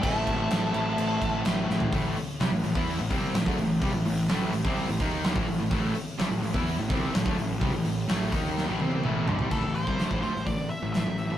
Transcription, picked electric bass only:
X:1
M:4/4
L:1/16
Q:1/4=127
K:Am
V:1 name="Picked electric bass" clef=bass
A,,,2 A,,,2 A,,,2 A,,,2 A,,,2 A,,,2 A,,,2 A,,,2 | A,,,2 z2 C,, A,,, A,,, E,,2 A,,, C,,2 A,,, D,, A,,,2 | C,, A,,, A,,,2 A,,,2 A,,, C,,2 A,,, ^D,,3 A,,, A,,, A,,, | A,,,2 z2 C,, A,,, A,,, E,,2 A,,, C,,2 A,,, D,, A,,,2 |
C,, A,,, A,,,2 A,,,2 ^D,,3 A,,, C,,2 A,,,2 G,,, C,, | A,,, A,,,2 C,, D,, A,,, D,, A,,, A,,,2 z A,,,2 A,,,2 A,,, |]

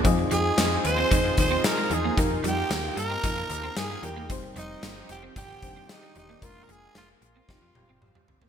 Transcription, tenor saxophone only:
X:1
M:4/4
L:1/16
Q:1/4=113
K:Fdor
V:1 name="Tenor saxophone"
z2 A4 c4 c2 B2 A2 | z2 G4 B6 A2 G2 | z2 E4 G2 G4 E2 E2 | F3/2 B/2 A2 F2 F8 z2 |]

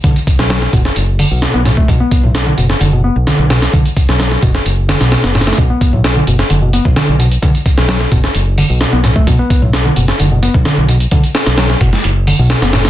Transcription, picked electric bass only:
X:1
M:4/4
L:1/16
Q:1/4=130
K:Bm
V:1 name="Picked electric bass" clef=bass
D, z3 F, z B,, z3 D, B,,2 B, A,, A, | B,, B,2 A,, z D, B,, z D, B,, B, z D,2 B,, z | D, z3 F, z B,, z3 D, B,,2 B, A,, A, | B,, B,2 A,, z D, B,, z D, B,, B, z D,2 B,, z |
D, z3 F, z B,, z3 D, B,,2 B, A,, A, | B,, B,2 A,, z D, B,, z D, B,, B, z D,2 B,, z | D, z3 F, z B,, z3 D, B,,2 B, A,, A, |]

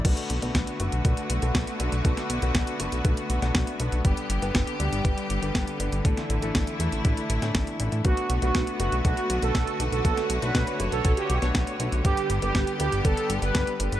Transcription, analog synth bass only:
X:1
M:4/4
L:1/16
Q:1/4=120
K:Bm
V:1 name="Analog synth bass" clef=bass
B,,, z B,,, B,,, B,,, z F,,, B,,, B,,, z B,,, B,,, B,,, z B,,, B,,, | B,,, z B,,, B,,, B,,, z F,,, B,,, B,,, z B,,, B,,, B,,, z B,,, B,,, | G,,, z G,,, G,,, G,,, z D,, G,,, G,,, z G,,, G,,, G,,, z G,,, G,,, | A,,, z A,,, A,,, A,,, z E,, A,,, A,,, z A,,, A,, A,,, z A,,, A,, |
B,,, z B,,, B,,, B,,, z F,,, B,,, B,,, z B,,, B,,, B,,, z B,,, B,,, | B,,, z B,,, B,,, B,,, z F,,, B,,, B,,, z B,,, B,,, B,,, z B,,, B,,, | G,,, z G,,, G,,, G,,, z D,, G,,, G,,, z G,,, G,,, G,,, z G,,, G,,, |]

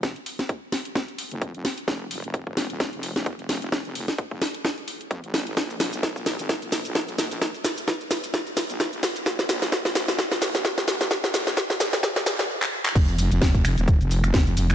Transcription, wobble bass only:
X:1
M:4/4
L:1/16
Q:"Swing 16ths" 1/4=130
K:Fm
V:1 name="Wobble bass" clef=bass
F,,, z8 z2 F,,,3 z2 | F,,,3 F,,,4 E,,,2 F,,,3 F,,,2 F,,,2- | F,,, F,,,2 z2 F,,, z6 F,, A,,,3 | B,,,3 B,,,4 A,,,2 B,,,3 B,,,2 B,,,2- |
B,,, z8 z2 B,,,3 z2 | B,,,3 B,,,4 A,,,2 B,,,3 B,,,2 B,,,2- | B,,, B,,,3 z2 B,,,2 B,,,2 B,,,2 z4 | F,,,3 F,,,4 E,,,2 F,,,3 F,,,2 F,,,2 |]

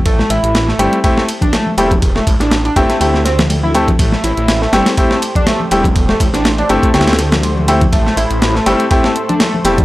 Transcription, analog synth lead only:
X:1
M:4/4
L:1/16
Q:"Swing 16ths" 1/4=122
K:Am
V:1 name="Analog synth lead"
A, A, E3 A, G, z2 A, z D A, z G, z | z A, z D z D z A, z2 C z2 E A, z | A, A, E3 A, G, z2 A, z D A, z G, z | z A, z D z D z A, z8 |
A, A, E3 A, G, z2 A, z D A, z G, z |]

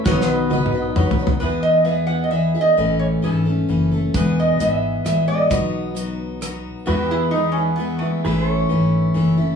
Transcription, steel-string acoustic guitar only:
X:1
M:3/4
L:1/8
Q:1/4=132
K:E
V:1 name="Steel-string acoustic guitar"
[B,,D,F,B,DB]2 [F,B,DB] [F,B,DB] [F,B,DB] [F,B,DB] | [E,,B,,E,B,EG]2 [E,B,EG] [E,B,EG] [E,B,EG] [E,B,EG] | [A,,E,A,CA]2 [E,A,CA] [A,CA] [E,A,CA] [A,CA] | [E,,B,,E,G,B,G]2 [E,G,B,G]2 [E,G,B,G] [E,G,B,G] |
[B,,F,B,DF]2 [F,B,DF]2 [F,B,DF]2 | [E,,B,,E,G,B,E]2 [E,G,B,E] [E,G,B,E] [E,G,B,E] [E,G,B,E] | [A,,E,A,CE]2 [E,A,CE]2 [E,A,CE] [A,CE] |]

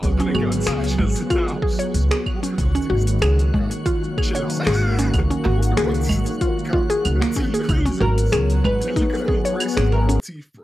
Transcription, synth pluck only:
X:1
M:4/4
L:1/16
Q:"Swing 16ths" 1/4=94
K:Gb
V:1 name="Synth pluck"
D D G z A z A, z F z A d z A z D | z D G z A z A, z F z A d z A z D- | D D G z A z A, z F z F A z B, D A | z D G z A z A, z E2 A d z A z D |]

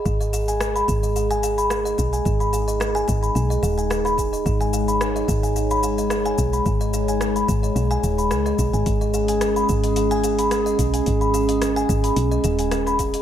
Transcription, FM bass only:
X:1
M:4/4
L:1/16
Q:"Swing 16ths" 1/4=109
K:G#m
V:1 name="FM bass" clef=bass
G,,,6 G,,,8 B,,,2 | G,,,6 G,,,2 B,,,2 D,,,6 | G,,,6 G,,,8 B,,,2 | G,,,6 G,,,2 B,,,2 D,,,2 C,,2 B,,, G,,, |
G,,,6 G,,,8 B,,,2 | G,,,6 G,,,2 B,,,2 D,,,6 |]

